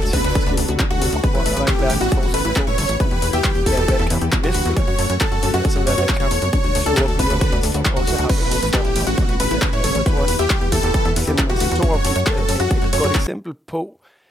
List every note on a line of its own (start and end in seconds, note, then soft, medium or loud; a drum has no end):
0.00 0.10 D2 medium
0.00 1.22 D3 medium
0.00 1.22 D4 medium
0.00 1.20 F#4 medium
0.00 0.09 F#4 loud
0.00 1.22 A4 medium
0.00 closed hi-hat soft
0.13 0.21 D2 loud
0.13 0.20 D4 medium
0.13 0.51 B4 medium
0.13 0.51 B4 loud
0.13 kick medium
0.13 open hi-hat loud
0.24 0.32 D2 loud
0.24 0.31 F#4 medium
0.24 closed hi-hat soft
0.35 0.40 A4 medium
0.35 kick loud
0.35 closed hi-hat soft
0.46 0.54 D2 medium
0.46 0.53 D5 medium
0.46 closed hi-hat soft
0.57 0.65 D2 loud
0.57 0.64 A4 medium
0.57 open hi-hat loud
0.68 0.76 D2 medium
0.68 0.73 F#4 loud
0.68 closed hi-hat soft
0.79 0.90 D4 medium
0.79 kick loud
0.79 clap loud
0.79 closed hi-hat soft
0.90 0.98 D2 medium
0.90 1.18 F#4 loud
0.90 1.01 F#4 loud
0.90 1.19 F#4 loud
0.90 closed hi-hat soft
1.02 1.09 D2 loud
1.02 1.08 A4 medium
1.02 open hi-hat loud
1.13 1.20 D2 medium
1.13 closed hi-hat medium
1.23 2.98 A3 medium
1.23 2.98 B3 medium
1.23 2.98 C#4 medium
1.23 1.28 C#4 medium
1.23 1.61 B4 loud
1.23 kick loud
1.23 closed hi-hat soft
1.35 1.43 A1 medium
1.35 1.42 E4 medium
1.35 closed hi-hat soft
1.46 1.54 A1 loud
1.46 1.53 A4 medium
1.46 open hi-hat loud
1.57 1.65 A1 medium
1.57 1.61 B4 loud
1.57 closed hi-hat medium
1.68 1.96 G4 medium
1.68 1.96 G4 loud
1.68 1.78 A4 medium
1.68 kick loud
1.68 clap loud
1.68 closed hi-hat medium
1.79 1.87 A1 medium
1.79 1.86 E4 loud
1.79 closed hi-hat soft
1.90 1.98 A1 loud
1.90 1.97 C#4 medium
1.90 open hi-hat loud
2.01 2.09 A1 medium
2.01 2.08 E4 medium
2.01 2.29 F#4 medium
2.01 closed hi-hat medium
2.12 2.16 A4 medium
2.12 kick loud
2.12 closed hi-hat medium
2.23 2.31 A1 medium
2.23 2.30 B4 medium
2.23 closed hi-hat soft
2.34 2.42 A1 loud
2.34 2.41 A4 medium
2.34 2.62 B4 medium
2.34 2.62 B4 loud
2.34 open hi-hat loud
2.45 2.53 A1 medium
2.45 2.49 E4 loud
2.45 closed hi-hat medium
2.56 2.66 C#4 medium
2.56 kick loud
2.56 clap loud
2.56 closed hi-hat soft
2.67 2.75 A2 medium
2.67 2.77 E4 loud
2.67 2.95 C#5 loud
2.67 closed hi-hat soft
2.78 2.86 G1 loud
2.78 2.85 A4 medium
2.78 open hi-hat loud
2.89 2.97 A1 loud
2.89 closed hi-hat medium
3.00 4.75 E3 medium
3.00 3.04 E4 medium
3.00 4.75 E4 medium
3.00 4.75 G4 medium
3.00 3.28 B4 medium
3.00 4.75 B4 medium
3.00 3.28 B4 loud
3.00 kick loud
3.00 closed hi-hat medium
3.11 3.19 E2 medium
3.11 3.18 G4 medium
3.11 closed hi-hat soft
3.22 3.30 E2 loud
3.22 3.29 B4 medium
3.22 open hi-hat loud
3.33 3.41 E2 medium
3.33 3.61 G4 loud
3.33 3.37 E5 loud
3.33 closed hi-hat medium
3.44 3.55 B4 medium
3.44 kick loud
3.44 clap loud
3.44 closed hi-hat medium
3.55 3.63 E2 medium
3.55 3.62 G4 loud
3.55 closed hi-hat soft
3.66 3.74 E2 loud
3.66 3.73 E4 medium
3.66 4.03 A4 loud
3.66 4.04 A4 loud
3.66 kick medium
3.66 open hi-hat loud
3.77 3.85 E2 loud
3.77 3.84 G4 medium
3.77 closed hi-hat medium
3.88 3.93 B4 medium
3.88 kick loud
3.88 closed hi-hat medium
3.99 4.07 E2 medium
3.99 4.06 E5 medium
3.99 closed hi-hat soft
4.10 4.18 E2 loud
4.10 4.17 B4 medium
4.10 open hi-hat loud
4.21 4.29 E2 medium
4.21 4.26 G4 loud
4.21 closed hi-hat medium
4.32 4.43 E4 medium
4.32 kick loud
4.32 clap loud
4.32 closed hi-hat medium
4.43 4.51 E1 medium
4.43 4.71 F#4 loud
4.43 4.54 G4 loud
4.43 closed hi-hat soft
4.54 4.62 D2 loud
4.54 4.61 B4 medium
4.54 open hi-hat loud
4.66 4.73 E2 medium
4.66 closed hi-hat medium
4.76 6.51 A3 medium
4.76 4.81 C#4 medium
4.76 6.51 C#4 medium
4.76 6.51 F#4 medium
4.76 5.14 C#5 loud
4.76 kick loud
4.76 closed hi-hat medium
4.88 4.95 F#2 medium
4.88 4.94 F#4 medium
4.88 closed hi-hat soft
4.99 5.07 F#2 loud
4.99 5.06 A4 medium
4.99 open hi-hat loud
5.10 5.18 F#2 medium
5.10 5.14 C#5 loud
5.10 closed hi-hat medium
5.20 5.49 A4 medium
5.20 5.49 A4 loud
5.20 5.31 A4 medium
5.20 kick loud
5.20 clap loud
5.20 closed hi-hat medium
5.32 5.40 F#2 medium
5.32 5.39 F#4 loud
5.32 closed hi-hat soft
5.43 5.51 F#2 loud
5.43 5.50 C#4 medium
5.43 open hi-hat loud
5.54 5.62 F#2 loud
5.54 5.82 F#4 medium
5.54 5.82 F#4 loud
5.54 5.61 F#4 medium
5.54 closed hi-hat medium
5.65 5.69 A4 medium
5.65 kick loud
5.65 closed hi-hat medium
5.76 5.84 F#2 medium
5.76 5.83 C#5 medium
5.76 closed hi-hat soft
5.87 5.95 F#2 loud
5.87 5.94 A4 medium
5.87 6.15 C#5 loud
5.87 open hi-hat loud
5.98 6.06 F#2 medium
5.98 6.02 F#4 loud
5.98 closed hi-hat medium
6.09 6.19 C#4 medium
6.09 kick loud
6.09 clap loud
6.09 closed hi-hat medium
6.20 6.28 F#1 medium
6.20 6.30 F#4 loud
6.20 6.48 C#5 medium
6.20 6.48 C#5 loud
6.20 closed hi-hat soft
6.31 6.39 E2 loud
6.31 6.38 A4 medium
6.31 open hi-hat loud
6.42 6.50 F#2 medium
6.42 closed hi-hat medium
6.53 8.28 D3 medium
6.53 6.57 D4 medium
6.53 8.28 D4 medium
6.53 8.28 F#4 medium
6.53 8.28 A4 medium
6.53 6.81 C#5 medium
6.53 6.81 C#5 loud
6.53 kick loud
6.53 closed hi-hat medium
6.64 6.72 D2 medium
6.64 6.71 F#4 medium
6.64 closed hi-hat soft
6.75 6.83 D2 loud
6.75 6.82 A4 medium
6.75 open hi-hat loud
6.86 6.94 D2 medium
6.86 7.14 A4 loud
6.86 6.90 D5 loud
6.86 closed hi-hat medium
6.97 7.07 A4 medium
6.97 kick loud
6.97 clap loud
6.97 closed hi-hat medium
7.08 7.16 D2 medium
7.08 7.15 F#4 loud
7.08 closed hi-hat soft
7.19 7.27 D2 loud
7.19 7.26 D4 medium
7.19 7.56 B4 medium
7.19 7.57 B4 loud
7.19 kick medium
7.19 open hi-hat loud
7.30 7.38 D2 medium
7.30 7.37 F#4 medium
7.30 closed hi-hat medium
7.41 7.45 A4 medium
7.41 kick loud
7.41 closed hi-hat medium
7.52 7.60 D2 medium
7.52 7.59 D5 medium
7.52 closed hi-hat soft
7.63 7.71 D2 loud
7.63 7.70 A4 medium
7.63 open hi-hat loud
7.74 7.82 D2 medium
7.74 7.79 F#4 loud
7.74 closed hi-hat medium
7.85 7.96 D4 medium
7.85 kick loud
7.85 clap loud
7.85 closed hi-hat medium
7.96 8.04 D2 medium
7.96 8.24 F#4 medium
7.96 8.07 F#4 loud
7.96 8.24 F#4 loud
7.96 closed hi-hat soft
8.07 8.15 D2 loud
8.07 8.14 A4 medium
8.07 open hi-hat loud
8.18 8.26 D2 medium
8.18 closed hi-hat medium
8.29 10.04 A3 medium
8.29 10.04 B3 medium
8.29 10.04 C#4 medium
8.29 8.34 C#4 medium
8.29 8.67 B4 loud
8.29 kick loud
8.29 closed hi-hat medium
8.29 crash medium
8.40 8.48 A1 medium
8.40 8.48 E4 medium
8.40 closed hi-hat soft
8.51 8.59 A1 loud
8.51 8.58 A4 medium
8.51 open hi-hat loud
8.51 ride medium
8.63 8.70 A1 medium
8.63 8.67 B4 loud
8.63 closed hi-hat medium
8.74 9.02 G4 medium
8.74 9.02 G4 loud
8.74 8.84 A4 medium
8.74 kick loud
8.74 clap loud
8.74 closed hi-hat medium
8.85 8.93 A1 medium
8.85 8.92 E4 loud
8.85 closed hi-hat soft
8.96 9.04 A1 loud
8.96 9.03 C#4 medium
8.96 open hi-hat loud
8.96 ride medium
9.07 9.15 A1 medium
9.07 9.14 E4 medium
9.07 9.35 F#4 medium
9.07 9.35 F#4 loud
9.07 closed hi-hat medium
9.18 9.22 A4 medium
9.18 kick loud
9.18 closed hi-hat medium
9.29 9.37 A1 medium
9.29 9.36 B4 medium
9.29 closed hi-hat soft
9.40 9.48 A1 loud
9.40 9.47 A4 medium
9.40 9.68 B4 loud
9.40 open hi-hat loud
9.40 ride medium
9.51 9.59 A1 medium
9.51 9.55 E4 loud
9.51 closed hi-hat medium
9.62 9.72 C#4 medium
9.62 kick loud
9.62 clap loud
9.62 closed hi-hat medium
9.73 9.81 A2 medium
9.73 9.83 E4 loud
9.73 10.01 C#5 loud
9.73 closed hi-hat soft
9.84 9.92 G1 loud
9.84 9.91 A4 medium
9.84 open hi-hat loud
9.84 ride medium
9.95 10.03 A1 loud
9.95 closed hi-hat medium
10.06 11.81 E3 medium
10.06 11.81 E4 medium
10.06 10.10 E4 medium
10.06 11.81 G4 medium
10.06 11.81 B4 medium
10.06 10.34 B4 medium
10.06 10.34 B4 loud
10.06 kick loud
10.06 closed hi-hat medium
10.17 10.25 E2 medium
10.17 10.24 G4 medium
10.17 closed hi-hat soft
10.28 10.36 E2 loud
10.28 10.35 B4 medium
10.28 open hi-hat loud
10.28 ride medium
10.39 10.47 E2 medium
10.39 10.67 G4 loud
10.39 10.43 E5 loud
10.39 closed hi-hat medium
10.50 10.61 B4 medium
10.50 kick loud
10.50 clap loud
10.50 closed hi-hat medium
10.61 10.69 E2 medium
10.61 10.68 G4 loud
10.61 closed hi-hat soft
10.72 10.80 E2 loud
10.72 10.79 E4 medium
10.72 11.10 A4 loud
10.72 kick medium
10.72 open hi-hat loud
10.72 ride medium
10.83 10.91 E2 medium
10.83 10.90 G4 medium
10.83 closed hi-hat medium
10.94 10.98 B4 medium
10.94 kick loud
10.94 closed hi-hat medium
11.05 11.13 E2 medium
11.05 11.12 E5 medium
11.05 closed hi-hat soft
11.16 11.24 E2 loud
11.16 11.23 B4 medium
11.16 open hi-hat loud
11.16 ride medium
11.27 11.35 E2 medium
11.27 11.31 G4 loud
11.27 closed hi-hat medium
11.38 11.49 E4 medium
11.38 kick loud
11.38 clap loud
11.38 closed hi-hat medium
11.49 11.57 E1 medium
11.49 11.77 F#4 loud
11.49 11.60 G4 loud
11.49 closed hi-hat soft
11.60 11.68 D2 loud
11.60 11.67 B4 medium
11.60 open hi-hat loud
11.60 ride medium
11.71 11.79 E2 medium
11.71 closed hi-hat medium
11.82 13.27 A3 medium
11.82 13.27 C#4 medium
11.82 11.87 C#4 medium
11.82 13.27 F#4 medium
11.82 12.20 C#5 loud
11.82 kick loud
11.82 closed hi-hat medium
11.94 12.01 F#2 medium
11.94 12.00 F#4 medium
11.94 closed hi-hat soft
12.05 12.12 F#2 loud
12.05 12.12 A4 medium
12.05 open hi-hat loud
12.05 ride medium
12.16 12.23 F#2 medium
12.16 12.20 C#5 loud
12.16 closed hi-hat medium
12.27 12.55 A4 loud
12.27 12.37 A4 medium
12.27 kick loud
12.27 clap loud
12.27 closed hi-hat medium
12.38 12.46 F#2 medium
12.38 12.45 F#4 loud
12.38 closed hi-hat soft
12.49 12.57 F#2 loud
12.49 12.56 C#4 medium
12.49 open hi-hat loud
12.49 ride medium
12.60 12.68 F#2 medium
12.60 12.88 F#4 loud
12.60 12.88 F#4 medium
12.60 12.67 F#4 medium
12.60 closed hi-hat medium
12.71 12.75 A4 medium
12.71 kick loud
12.71 closed hi-hat medium
12.82 12.90 F#2 medium
12.82 12.89 C#5 medium
12.82 closed hi-hat soft
12.93 13.01 F#2 loud
12.93 13.00 A4 medium
12.93 13.21 C#5 medium
12.93 13.21 C#5 loud
12.93 open hi-hat loud
12.93 ride medium
13.04 13.12 F#2 medium
13.04 13.08 F#4 loud
13.04 closed hi-hat medium
13.15 13.25 C#4 medium
13.15 kick loud
13.15 clap loud
13.15 closed hi-hat medium